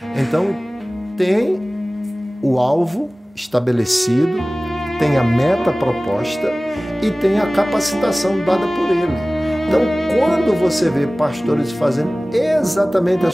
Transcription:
Already playing: grand piano G#2 B4 D#5 G#5, cello A#3
0.79 cello G#3
3.76 cello F#4
4.37 grand piano D#2, cello F4
5.00 grand piano A#3 D#4 F#4
5.59 grand piano A#3 D#4 F#4
6.16 grand piano A#3 D#4 F#4, cello D#4
6.73 grand piano A#1, cello D4
7.35 grand piano G#3 D4 F4
7.92 grand piano G#3 D4 F4
8.47 grand piano G#3 D4 F4, cello F4
9.05 grand piano D#2, cello D#4
9.68 grand piano F#3 A#3 D#4
10.26 grand piano F#3 A#3 D#4
10.83 grand piano F#3 A#3 D#4, cello A#3
11.44 grand piano A#2
12.02 grand piano F#3 A#3 D#4
12.62 grand piano F#3 A#3 D#4
13.15 cello F4
13.20 grand piano F#3 A#3 D#4

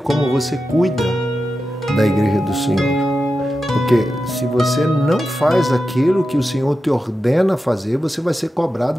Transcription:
0.09 handpan B2 B3, mandolin F#4
0.69 handpan B3 D#5
0.98 handpan B2 B3 F#4, mandolin A#4
1.59 handpan B4
1.82 mandolin A#4
1.88 handpan C#3 C#4, mandolin G#4
2.49 handpan C#4 F5
2.77 handpan C#3 C#4 C#5, mandolin G#4
3.39 handpan C#5
3.62 mandolin C#5
3.69 handpan B2 B3, mandolin B4
4.28 handpan B3 D#5
4.58 handpan B2 B3 B4, mandolin D#5
5.12 mandolin D#5
5.19 mandolin C#5
5.48 handpan B2 B3, mandolin B4
6.08 handpan B3 D#5
6.38 handpan B2 B3 B4
6.99 handpan B4

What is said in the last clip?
como você cuida da igreja do Senhor. Porque se você não faz aquilo que o Senhor te ordena fazer, você vai ser cobrado,